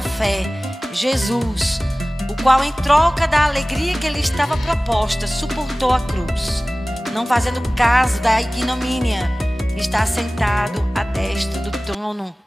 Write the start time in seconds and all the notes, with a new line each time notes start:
Already playing: E3 G3 C5 D5
0.05 C2 C3 E5, kick, closed hi-hat
0.24 C2 E3 D5, kick, closed hi-hat
0.34 closed hi-hat
0.44 G2 G3 E5, closed hi-hat
0.63 C4 F5, closed hi-hat
0.73 closed hi-hat
0.83 D5 E5, snare, clap, closed hi-hat
0.93 closed hi-hat
1.03 closed hi-hat
1.12 C3 C5, kick, closed hi-hat
1.21 G3 B4, closed hi-hat
1.31 closed hi-hat
1.41 C2 E3, kick, closed hi-hat
1.61 F1 F2 E5, kick, closed hi-hat
1.80 F1 C3 D5, kick, closed hi-hat
1.90 closed hi-hat
2.00 F3 E5, closed hi-hat
2.19 G3 F5, closed hi-hat
2.29 closed hi-hat
2.39 A3 E5, snare, clap, closed hi-hat
2.49 closed hi-hat
2.58 snare, clap, closed hi-hat
2.68 closed hi-hat
2.77 F1 F3 D5, kick, closed hi-hat
2.87 closed hi-hat
2.97 F1 C3 C5, kick, closed hi-hat
3.16 F1 F2 E5, kick, closed hi-hat
3.36 F1 C3 D5, kick, closed hi-hat
3.46 closed hi-hat
3.55 F3 E5, closed hi-hat
3.62 closed hi-hat
3.69 closed hi-hat
3.75 A1 G3 F5, kick, open hi-hat
3.85 closed hi-hat
3.94 A3 D5, snare, clap, closed hi-hat, reverse cymbal
4.05 closed hi-hat
4.14 F2, kick, closed hi-hat
4.24 C5, kick, closed hi-hat
4.33 F3 B4, closed hi-hat
4.43 C3, closed hi-hat
4.53 F1 C3, kick, closed hi-hat
4.72 E1 E3 G3 B3 G4 E5, kick, closed hi-hat
4.92 E1 D5, kick, closed hi-hat
5.02 closed hi-hat
5.11 E5, closed hi-hat
5.31 F5, closed hi-hat
5.41 closed hi-hat
5.51 E5, snare, clap, closed hi-hat
5.61 closed hi-hat
5.70 snare, clap, closed hi-hat
5.80 closed hi-hat
5.89 E1 D5, kick, closed hi-hat
5.99 closed hi-hat
6.09 D1 C5, kick, closed hi-hat
6.28 E1 E5, kick, closed hi-hat
6.48 E1 D5, kick, closed hi-hat
6.58 closed hi-hat
6.67 B1 E5, closed hi-hat
6.87 F5, closed hi-hat
6.96 closed hi-hat
7.06 D5, snare, clap, closed hi-hat
7.17 closed hi-hat
7.26 closed hi-hat
7.35 E2 C5, kick, closed hi-hat
7.45 B4, closed hi-hat
7.55 closed hi-hat
7.65 E1, kick, closed hi-hat
7.84 B1 D#3 F#3 F#4 D#5, kick, closed hi-hat
8.03 B1 C#5, kick, closed hi-hat
8.14 closed hi-hat
8.23 D#5, closed hi-hat
8.43 F5, closed hi-hat
8.52 closed hi-hat
8.62 D#5, snare, clap, closed hi-hat
8.73 closed hi-hat
8.82 snare, clap, closed hi-hat
8.92 closed hi-hat
9.01 B1 C#5, kick, closed hi-hat
9.11 closed hi-hat
9.20 B1 B4, kick, closed hi-hat
9.40 B1 D#5, kick, closed hi-hat
9.59 B1 C#5, kick, closed hi-hat
9.69 closed hi-hat
9.79 D#5, closed hi-hat
9.86 closed hi-hat
9.92 closed hi-hat
9.98 D#2 F5, kick, open hi-hat
10.08 closed hi-hat
10.18 D#5, snare, clap, closed hi-hat
10.28 closed hi-hat
10.38 B2, kick, closed hi-hat
10.47 C#5, kick, closed hi-hat
10.57 B4, closed hi-hat
10.67 F#3, closed hi-hat
10.76 B1, kick, closed hi-hat
10.96 C2 C3 E3 G3 C4 G4 E5, kick, closed hi-hat
11.15 C2 E3 D5, kick, closed hi-hat
11.25 closed hi-hat
11.35 G3 E5, closed hi-hat
11.54 C4 F5, closed hi-hat
11.64 closed hi-hat
11.74 C5 E5, snare, clap, closed hi-hat
11.84 closed hi-hat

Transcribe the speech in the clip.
fé, Jesus, o qual, em troca da alegria que lhe estava proposta, suportou a cruz, não fazendo caso da ignomínia, está sentado à destra do trono